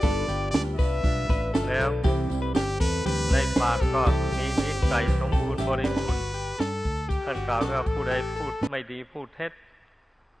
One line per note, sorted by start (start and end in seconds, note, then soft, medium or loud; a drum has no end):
0.00 0.25 G1 loud
0.00 0.28 G3 medium
0.00 0.03 B3 medium
0.00 2.01 B3 medium
0.00 0.03 D4 medium
0.00 2.01 D4 medium
0.00 0.29 D4 medium
0.00 0.03 F4 medium
0.00 2.01 F4 medium
0.00 0.28 F4 medium
0.00 2.05 G4 medium
0.00 0.28 A4 loud
0.00 2.01 A4 medium
0.00 0.27 B4 loud
0.00 0.48 D5 loud
0.00 kick loud
0.00 hi-hat pedal medium
0.00 open hi-hat loud
0.00 tambourine medium
0.28 0.50 G1 medium
0.28 0.52 D4 soft
0.28 0.53 F4 medium
0.28 0.76 G4 medium
0.28 0.53 B4 soft
0.28 hi-hat pedal medium
0.28 open hi-hat medium
0.28 tambourine medium
0.50 0.75 D2 medium
0.50 0.78 G3 medium
0.50 0.79 D4 medium
0.50 0.78 F4 medium
0.50 0.76 B4 medium
0.50 0.63 D5 loud
0.50 snare loud
0.50 hi-hat pedal medium
0.50 open hi-hat medium
0.50 tambourine medium
0.75 1.03 B4 medium
0.75 1.26 B4 medium
0.75 1.74 E5 medium
0.79 1.00 C2 loud
0.79 1.02 D4 soft
0.79 1.02 F4 medium
0.79 kick loud
0.79 hi-hat pedal medium
0.79 open hi-hat medium
0.79 tambourine soft
1.03 1.25 B1 loud
1.03 1.29 G3 medium
1.03 1.29 D4 medium
1.03 1.28 F4 medium
1.03 1.26 B4 medium
1.03 kick loud
1.03 hi-hat pedal medium
1.03 open hi-hat loud
1.27 1.51 A1 loud
1.27 1.53 D4 soft
1.27 1.54 F4 soft
1.27 1.54 B4 medium
1.27 1.53 B4 medium
1.27 kick loud
1.27 hi-hat pedal medium
1.27 open hi-hat medium
1.27 tambourine soft
1.53 1.76 G1 medium
1.53 1.79 G3 medium
1.53 1.79 D4 medium
1.53 1.78 F4 medium
1.53 2.02 A4 medium
1.53 1.77 B4 medium
1.53 snare loud
1.53 hi-hat pedal medium
1.53 open hi-hat loud
1.53 tambourine medium
1.78 2.01 B1 loud
1.78 2.03 D4 soft
1.78 2.03 F4 medium
1.78 2.04 B4 medium
1.78 hi-hat pedal medium
1.78 open hi-hat medium
1.78 tambourine medium
2.03 2.27 C2 loud
2.03 2.29 C3 medium
2.03 2.29 E3 medium
2.03 2.30 G3 medium
2.03 4.02 G3 medium
2.03 2.29 C4 loud
2.03 4.03 C4 medium
2.03 2.29 E4 loud
2.03 4.03 E4 medium
2.03 2.40 G4 loud
2.03 4.03 G4 medium
2.03 2.28 C5 medium
2.03 kick loud
2.03 hi-hat pedal medium
2.03 open hi-hat loud
2.03 tambourine medium
2.29 2.52 C2 medium
2.29 2.53 G3 medium
2.29 2.54 C4 medium
2.29 2.54 E4 medium
2.29 2.55 C5 medium
2.29 hi-hat pedal medium
2.29 open hi-hat medium
2.29 tambourine medium
2.42 2.54 B4 medium
2.54 2.77 G1 loud
2.54 2.80 G3 medium
2.54 2.80 C4 medium
2.54 2.79 E4 medium
2.54 2.80 G4 medium
2.54 2.79 G4 loud
2.54 2.78 C5 medium
2.54 snare loud
2.54 hi-hat pedal medium
2.54 open hi-hat medium
2.54 tambourine medium
2.79 3.02 E2 loud
2.79 3.04 G3 soft
2.79 3.04 C4 soft
2.79 3.04 E4 medium
2.79 3.05 A4 medium
2.79 3.04 B4 loud
2.79 3.05 C5 medium
2.79 kick loud
2.79 hi-hat pedal medium
2.79 open hi-hat medium
2.79 tambourine soft
3.05 3.27 D2 medium
3.05 3.31 C3 medium
3.05 3.31 E3 medium
3.05 3.31 G3 medium
3.05 3.30 C4 medium
3.05 3.29 E4 medium
3.05 3.31 G4 medium
3.05 3.82 B4 loud
3.05 3.29 C5 medium
3.05 hi-hat pedal medium
3.05 open hi-hat loud
3.30 3.52 C2 medium
3.30 3.54 G3 soft
3.30 3.54 C4 medium
3.30 3.55 E4 medium
3.30 3.56 B4 medium
3.30 3.56 C5 medium
3.30 kick loud
3.30 hi-hat pedal medium
3.30 open hi-hat medium
3.55 3.77 B1 medium
3.55 3.81 G3 medium
3.55 3.80 C4 medium
3.55 3.80 E4 medium
3.55 3.82 C5 medium
3.55 3.79 C5 medium
3.55 snare loud
3.55 hi-hat pedal medium
3.55 open hi-hat loud
3.55 tambourine medium
3.80 4.03 B1 medium
3.80 4.05 G3 soft
3.80 4.05 C4 soft
3.80 4.06 E4 soft
3.80 4.07 G4 medium
3.80 4.08 A4 medium
3.80 4.06 C5 medium
3.80 kick medium
3.80 hi-hat pedal medium
3.80 open hi-hat medium
3.80 tambourine medium
4.05 4.28 C2 medium
4.05 4.32 C3 medium
4.05 4.32 E3 medium
4.05 6.04 G3 medium
4.05 4.32 G3 medium
4.05 6.04 C4 medium
4.05 4.31 C4 medium
4.05 6.05 E4 medium
4.05 4.30 E4 medium
4.05 6.04 G4 medium
4.05 5.58 G4 loud
4.05 4.32 A4 medium
4.05 4.30 C5 medium
4.05 kick loud
4.05 hi-hat pedal medium
4.05 open hi-hat loud
4.05 tambourine medium
4.31 4.53 C2 medium
4.31 4.55 G3 soft
4.31 4.55 C4 soft
4.31 4.56 E4 soft
4.31 4.79 G4 medium
4.31 4.57 C5 medium
4.31 hi-hat pedal medium
4.31 open hi-hat medium
4.31 tambourine medium
4.56 4.78 G1 medium
4.56 4.82 G3 medium
4.56 4.82 C4 medium
4.56 4.82 E4 medium
4.56 4.81 C5 medium
4.56 snare loud
4.56 hi-hat pedal medium
4.56 open hi-hat medium
4.56 tambourine medium
4.82 5.04 D2 medium
4.82 5.06 G3 medium
4.82 5.06 C4 medium
4.82 5.07 E4 medium
4.82 5.30 B4 medium
4.82 5.07 C5 medium
4.82 kick loud
4.82 hi-hat pedal medium
4.82 open hi-hat medium
4.82 tambourine medium
5.07 5.29 C2 loud
5.07 5.33 C3 medium
5.07 5.33 E3 medium
5.07 5.33 G3 medium
5.07 5.33 C4 loud
5.07 5.32 E4 loud
5.07 5.31 C5 medium
5.07 kick medium
5.07 hi-hat pedal medium
5.07 open hi-hat loud
5.07 tambourine soft
5.32 5.55 B1 medium
5.32 5.56 G3 medium
5.32 5.57 C4 soft
5.32 5.58 E4 medium
5.32 5.58 A4 medium
5.32 5.58 C5 medium
5.32 5.56 G5 medium
5.32 kick loud
5.32 hi-hat pedal medium
5.32 open hi-hat medium
5.32 tambourine soft
5.57 5.80 A1 medium
5.57 5.83 G3 medium
5.57 5.83 C4 medium
5.57 5.82 E4 medium
5.57 6.06 G4 medium
5.57 5.81 C5 medium
5.57 5.82 E5 medium
5.57 snare medium
5.57 tambourine medium
5.82 6.05 F#1 medium
5.82 6.09 G3 soft
5.82 6.09 C4 medium
5.82 6.09 E4 medium
5.82 6.61 B4 loud
5.82 6.08 C5 medium
5.82 6.07 D5 medium
5.82 snare medium
5.82 tambourine medium
5.96 snare loud
6.08 6.52 G1 medium
6.08 6.34 F#4 medium
6.08 kick loud
6.08 crash medium
6.34 6.58 G4 medium
6.34 closed hi-hat medium
6.58 6.81 G2 medium
6.58 7.07 A4 medium
6.58 7.10 A4 medium
6.58 snare loud
6.58 closed hi-hat medium
6.85 7.17 D2 medium
6.85 kick medium
6.85 closed hi-hat medium
7.09 7.34 G4 medium
7.09 7.63 G4 medium
7.09 kick medium
7.09 closed hi-hat medium
7.35 7.57 G1 medium
7.35 7.60 F#4 medium
7.35 snare soft
7.35 closed hi-hat medium
7.61 7.83 B1 medium
7.61 7.88 F#4 medium
7.61 8.08 A4 medium
7.61 snare medium
7.61 closed hi-hat medium
7.86 8.51 A1 medium
7.86 8.67 A4 medium
7.86 kick medium
7.86 closed hi-hat medium
8.11 8.36 G4 medium
8.11 closed hi-hat medium
8.36 8.62 A4 medium
8.36 closed hi-hat medium
8.61 8.67 A2 medium
8.61 8.67 B4 medium
8.61 snare medium
8.61 closed hi-hat medium